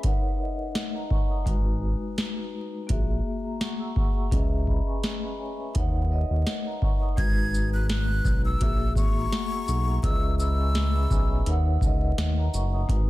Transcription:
Already playing: B4 E5
0.02 D#4 A#4 C#5 F#5, kick, closed hi-hat
0.38 D#4 A#4 C#5 D#5
0.73 C#5 F#5, snare, closed hi-hat
0.95 D#5 A#5
1.11 F#5 C#6, kick
1.30 A#5 D#6
1.44 G#1 G#3 D#4 F#4 B4, kick, closed hi-hat
2.18 snare, closed hi-hat
2.87 A#1 A#3 F#4 G#4 E5, kick, closed hi-hat
3.44 E5 A#5
3.60 F#5 C#6, snare, closed hi-hat
3.80 A#5 E6
3.96 F#5 C#6, kick
4.16 E5 A#5
4.30 C#2 C#4 G#4 B4 D#5, kick, closed hi-hat
4.39 E5
4.67 E5 B5, kick
4.87 G#5 C#6
5.03 snare, closed hi-hat
5.23 E5 B5
5.39 C#5 G#5
5.59 B4 E5
5.74 D#2 D#4 A#4 C#5 F#5, kick, closed hi-hat
6.10 D#4 A#4 C#5 D#5
6.30 D#2
6.45 C#5 F#5, snare, closed hi-hat
6.67 D#5 A#5
6.82 F#5 C#6, kick
7.02 A#5 D#6
7.16 G#1 G#3 D#4 F#4 B4 G#6, kick, closed hi-hat
7.54 shaker
7.73 F#6
7.89 F#6, snare, closed hi-hat
8.25 B1, kick, shaker
8.45 E6
8.59 A#1 A#3 F#4 G#4 E5, kick, closed hi-hat
8.95 G#1 C#6, kick, shaker
9.17 E5 A#5
9.31 F#5 C#6, snare, closed hi-hat
9.52 A#5 E6
9.67 B1 F#5 C#6, shaker
9.88 E5 A#5
10.03 C#2 C#4 G#4 B4 D#5 E6, kick, closed hi-hat
10.12 E5
10.39 E5 B5 E6, shaker
10.59 G#5 C#6
10.75 snare, closed hi-hat
10.95 E5 B5
11.10 B1 C#5 G#5, kick, shaker
11.31 B4 E5
11.46 D#2 D#4 A#4 C#5 F#5, closed hi-hat
11.81 C#2 D#4 A#4 C#5 D#5, kick, shaker
12.17 D#2 F#5, snare, closed hi-hat
12.38 D#5 A#5
12.53 F#1 F#5 C#6, shaker
12.74 A#5 D#6
12.88 G#1 G#3 D#4 F#4 B4, kick, closed hi-hat

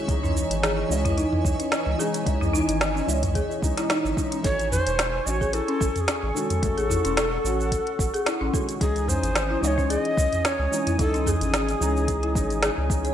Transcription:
Already playing: E4 F#4 C#5
0.06 C#2 E3 G#3 C#4 D#5 G#5, kick, closed hi-hat, shaker
0.10 D#4
0.23 C#4, mid tom, shaker
0.37 shaker
0.51 G#1, closed hi-hat, shaker
0.63 G#4, snare, closed hi-hat, shaker
0.88 C#2 E3 G#3 C#4, shaker
0.92 D#5
1.05 E4, kick, closed hi-hat, mid tom, shaker
1.17 D#4, closed hi-hat, shaker
1.33 mid tom
1.45 C#2, kick, shaker
1.60 C#4, closed hi-hat, shaker
1.72 snare, closed hi-hat, shaker
1.86 C#2
1.98 E3 G#3 C#4 D#4 G#4, shaker
2.14 closed hi-hat, shaker
2.24 C#2 E3 G#3 C#4, kick, closed hi-hat, shaker
2.28 D#5
2.41 E4, mid tom, shaker
2.53 D#4, shaker
2.68 G#1, closed hi-hat, shaker
2.81 snare, closed hi-hat, shaker
2.96 C#4, shaker
3.06 C#2 E3 G#3 C#4 D#5, shaker
3.23 kick, closed hi-hat, mid tom, shaker
3.35 G#4, kick, closed hi-hat, shaker
3.51 shaker
3.62 C#2 E3 G#3 C#4 D#4, kick, shaker
3.77 E4, snare, closed hi-hat, shaker
3.90 D#4, snare, closed hi-hat, shaker
4.05 G#1, shaker
4.16 E3 G#3 C#4 D#4, kick, shaker
4.32 C#4, closed hi-hat, shaker
4.42 A1 D#3 C#4 A4 C#5 G#5 C#6, kick, closed hi-hat, shaker
4.46 F#4
4.59 closed hi-hat, shaker
4.72 C5, mid tom, shaker
4.87 E1, closed hi-hat, shaker
4.99 snare, closed hi-hat, shaker
5.26 A1 C#4 F#4 D#5, shaker
5.30 C#5
5.41 G#4, kick, shaker
5.53 E4 A4, closed hi-hat, shaker
5.68 C#4, closed hi-hat
5.81 A1 A4, kick, shaker
5.96 A4, closed hi-hat, mid tom, shaker
6.00 G#4
6.08 snare, closed hi-hat, shaker
6.23 A1
6.35 D#3 G#3 C#4 F#4 A4, shaker
6.50 closed hi-hat, mid tom, shaker
6.62 A1 A3 C#4 F#4 F#5, kick, closed hi-hat, shaker
6.77 G#4, closed hi-hat, shaker
6.90 E4, mid tom, shaker
7.05 E1 C#4, closed hi-hat, shaker
7.17 A4, snare, closed hi-hat, shaker
7.44 A1 C#4 F#4, shaker
7.60 shaker
7.72 kick, closed hi-hat, shaker
7.87 closed hi-hat
7.99 A1, kick, shaker
8.14 G#4, closed hi-hat, shaker
8.26 E4, snare, closed hi-hat, shaker
8.41 A1 C#4
8.52 D#3 G#3 C#4 F#4 A4, kick, shaker
8.69 closed hi-hat, shaker
8.79 C#2 E3 G#3 C#4 D#4 G#4 G#5 D#6, kick, closed hi-hat, shaker
8.96 closed hi-hat, shaker
9.08 C5, mid tom, shaker
9.23 G#1, closed hi-hat, shaker
9.36 snare, closed hi-hat, shaker
9.50 E4
9.60 C#2 E3 G#3 C#4 D#4 D#5, shaker
9.68 C#5
9.78 C#4, kick, shaker
9.90 G#4 D#5, closed hi-hat, shaker
10.05 closed hi-hat
10.17 C#2, kick, shaker
10.33 closed hi-hat, mid tom, shaker
10.45 C#5, snare, closed hi-hat, shaker
10.59 C#2
10.71 E3 G#3 C#4 D#4, shaker
10.87 E4, closed hi-hat, mid tom, shaker
10.97 C#2 E3 G#3 C#4 D#4 A4 D#5, kick, closed hi-hat, shaker
11.14 C#4, closed hi-hat, shaker
11.26 G#4 A4, mid tom, shaker
11.41 G#1, closed hi-hat, shaker
11.54 snare, closed hi-hat, shaker
11.69 closed hi-hat, shaker
11.80 C#2 E3 G#3 C#4 D#4, shaker
11.97 shaker
12.08 kick, closed hi-hat, shaker
12.23 E4, closed hi-hat
12.35 G#1 E3 G#3 C#4 D#4, kick, shaker
12.50 closed hi-hat, shaker
12.63 G#4, snare, closed hi-hat, shaker
12.78 C#2
12.89 E3 G#3 C#4 D#4, kick, shaker
13.05 C#5, closed hi-hat, shaker

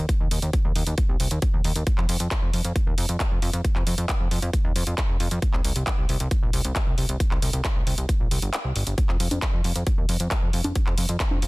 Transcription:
0.09 kick, closed hi-hat
0.20 D#2
0.31 D#2, open hi-hat
0.42 D#2, closed hi-hat
0.53 kick, closed hi-hat
0.65 D#2
0.76 D#2, open hi-hat
0.87 D#2, closed hi-hat
0.98 kick, closed hi-hat
1.09 C2
1.20 C2, open hi-hat
1.31 D#2, closed hi-hat
1.42 kick, closed hi-hat
1.54 D#2
1.64 D#2, open hi-hat
1.76 D#2, closed hi-hat
1.87 kick, closed hi-hat
1.98 F2, clap
2.09 F2, open hi-hat
2.20 F2, closed hi-hat
2.31 kick, clap, closed hi-hat
2.42 F2
2.53 F2, open hi-hat
2.65 F2, closed hi-hat
2.76 kick, closed hi-hat
2.87 D#2
2.98 F2, open hi-hat
3.09 F2, closed hi-hat
3.20 kick, clap, closed hi-hat
3.31 F2
3.42 F2, open hi-hat
3.53 F2, closed hi-hat
3.65 kick, closed hi-hat
3.76 F2, clap
3.87 F2, open hi-hat
3.98 F2, closed hi-hat
4.09 kick, clap, closed hi-hat
4.20 F2
4.31 F2, open hi-hat
4.42 F2, closed hi-hat
4.53 kick, closed hi-hat
4.65 D#2
4.76 F2, open hi-hat
4.87 F2, closed hi-hat
4.98 kick, clap, closed hi-hat
5.09 F2
5.20 F2, open hi-hat
5.31 F2, closed hi-hat
5.42 kick, closed hi-hat
5.53 C2, clap
5.65 C2, open hi-hat
5.76 C2, closed hi-hat
5.87 kick, clap, closed hi-hat
5.98 C2
6.09 C2, open hi-hat
6.20 C2, closed hi-hat
6.31 kick, closed hi-hat
6.43 A#1
6.53 C2, open hi-hat
6.65 C2, closed hi-hat
6.76 kick, clap, closed hi-hat
6.87 C2
6.98 C2, open hi-hat
7.09 C2, closed hi-hat
7.20 kick, closed hi-hat
7.31 C2, clap
7.42 C2, open hi-hat
7.53 C2, closed hi-hat
7.65 kick, clap, closed hi-hat
7.76 C2
7.87 C2, open hi-hat
7.98 C2, closed hi-hat
8.09 kick, closed hi-hat
8.20 A#1
8.31 C2, open hi-hat
8.42 G1, closed hi-hat
8.53 clap, closed hi-hat
8.65 C2
8.76 G1, open hi-hat
8.87 G1, closed hi-hat
8.98 kick, closed hi-hat
9.09 F2, clap
9.20 F2, open hi-hat
9.31 F2, closed hi-hat, high conga
9.42 kick, clap, closed hi-hat
9.54 F2
9.64 F2, open hi-hat
9.76 F2, closed hi-hat
9.87 kick, closed hi-hat
9.98 D#2
10.09 F2, open hi-hat
10.20 F2, closed hi-hat
10.31 kick, clap, closed hi-hat
10.42 F2
10.53 F2, open hi-hat
10.64 F2, closed hi-hat, high conga
10.75 kick, closed hi-hat
10.87 F2, clap
10.98 F2, open hi-hat
11.09 F2, closed hi-hat
11.20 kick, clap, closed hi-hat
11.31 F2, high conga
11.42 F2, open hi-hat

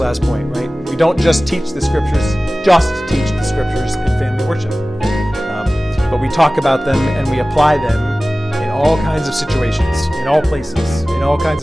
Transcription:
Already playing: C#2 F3 B3 C#4 D#4 F4 G#4 B4
0.22 C#3 D#4 F4 G#4 A#4, kick, closed hi-hat
0.54 D#4 F4 G#4 B4, closed hi-hat
0.85 D#4 F4 G#4 B4, closed hi-hat
1.17 C#2 C#3 G#3 B3 D#4 F4 G#4 B4, snare, closed hi-hat
1.50 D#4 F4 G#4 A#4, closed hi-hat
1.81 C#2 D#4 F4 G#4 B4 G#5, closed hi-hat
2.13 G#1 G#2 F#3 C4 D#4 F#4 G#4 A#4 C5 D#5, kick, closed hi-hat
2.46 D#4 F#4 A#4 C5, closed hi-hat
2.77 D#4 F#4 A#4 B4 D#5, kick, closed hi-hat
3.08 G#1 G#2 F#3 C4 D#4 F#4 A#4 C5 D#5, closed hi-hat
3.13 snare
3.39 D#4 F#4 A#4 C5 F#5, closed hi-hat
3.73 D#4 F#4 A#4 C5, closed hi-hat
4.05 G#2 D#4 F#4 A#4 D#5, kick, closed hi-hat
4.38 D#4 F#4 A#4 C5, closed hi-hat
4.69 D#4 F#4 A#4 C5, closed hi-hat
5.01 G#1 G#2 F#3 C4 D#4 F#4 A#4 C5 A#5, snare, closed hi-hat
5.33 D#4 F#4 A#4 C5 C#5 F5, closed hi-hat
5.65 G#1 D#4 F#4 A#4 C5 D#5, kick, snare, closed hi-hat
5.97 G#1 G3 C#4 D#4 E4 F#4 A4 A#4 C5 C#5 F5 G#5, kick, closed hi-hat
6.29 F#3 C4 D#4 F#4 G#4 A#4 C5 A#5, closed hi-hat
6.62 D#4 F#4 A#4 C5 C#5 F5, closed hi-hat
6.92 G#1 G#2 F#3 C4 D#4 F#4 A#4 C5 D#5, snare, closed hi-hat
7.25 D#4 F#4 A#4 C5 G#5, closed hi-hat
7.55 D#4 F#4 A#4 C5 A#5, closed hi-hat
7.88 G#2 D#4 F#4 A#4 C5 F5, kick, closed hi-hat
8.19 D#4 F#4 A#4 D#5, closed hi-hat
8.51 D#4 F#4 A#4 C5 C#5 F5 G#5, closed hi-hat
8.83 G#1 G#2 F#3 C4 D#4 F#4 A#4 C5 A#5, snare, closed hi-hat
9.15 D#4 F#4 A#4 C5 F5, closed hi-hat
9.47 G#1 D#4 F#4 A#4 C5 D#5, snare, closed hi-hat
9.78 D#2 D#3 G3 A#3 C#4 D#4 F4 G4 A#4 C#5 A#5, kick, closed hi-hat
10.11 F4 G4 A#4 C5 A#5, closed hi-hat
10.41 F4 G4 A#4 C#5, kick, closed hi-hat
10.75 D#2 D#3 A#3 C#4 F4 G4 A#4 C#5, snare, closed hi-hat
11.07 F4 G4 A#4 C#5 C6, closed hi-hat
11.38 F4 G4 A#4 C5 C6, snare, closed hi-hat

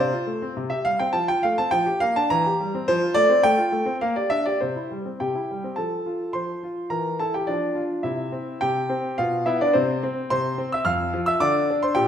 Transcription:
Already playing: C3 C5
0.12 F4
0.27 A3
0.42 C4
0.57 C3
0.70 G4 E5
0.85 G3 F5
0.99 C4 G5
1.13 F3 A5
1.28 F4 G5
1.43 A3 F5
1.58 C4 A5
1.71 F3 G5
1.86 G4
2.00 A#3 F5
2.16 D4 A5
2.30 E3 A#5
2.46 G4
2.60 G3
2.75 C4
2.88 F3 C5
3.02 F4
3.14 A3 D5
3.30 C4
3.43 A3 G5
3.57 F4
3.72 A3
3.86 C4
4.01 A#3 F5
4.16 G4 D5
4.30 D4 E5
4.46 G4 D5
4.61 C3 C5
4.76 E4
4.91 G3
5.06 C4
5.20 C3 G4 G5
5.35 E4
5.51 G3
5.64 C4
5.76 F3 A4 A5
6.06 F4
6.33 F3 C5 C6
6.63 F4
6.90 E3 A#4 A#5
7.19 E4 A4 A5
7.34 G4 G5
7.47 F3 D4 D5
7.75 F4
8.03 C3 E4 E5
8.32 C4
8.61 C3 G4 G5
8.89 C4
9.18 B2 F4 F5
9.46 B3 E4 E5
9.61 D4 D5
9.73 C3 C4 C5
10.03 C4
10.30 C3 C5 C6
10.58 C4
10.72 E5 E6
10.85 F2 F5 F6
11.14 F3
11.26 E5 E6
11.40 D3 D5 D6
11.70 D4
11.83 C5 C6
11.95 A#2 G4 G5

